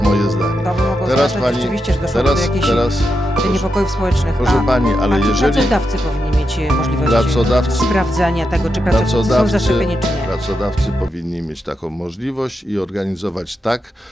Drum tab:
HH |xxxxxx|xxxxxx|xxxxxx|xxxxxx|
SD |---oo-|--oo--|---oo-|--oo--|
BD |o-o--o|o-o--o|o----o|o-o--o|

HH |xxxxxx|
SD |---oo-|
BD |o-o--o|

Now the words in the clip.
moje zdanie. To by mogło oznaczać rzeczywiście, że doszłoby do jakichś teraz, niepokojów społecznych. proszę a, pani, ale a czy jeżeli- pracodawcy powinni mieć e, możliwość Pracodawcy- sprawdzania tego, czy pracownicy są zaszczepieni, czy nie? Pracodawcy powinni mieć taką możliwość i organizować tak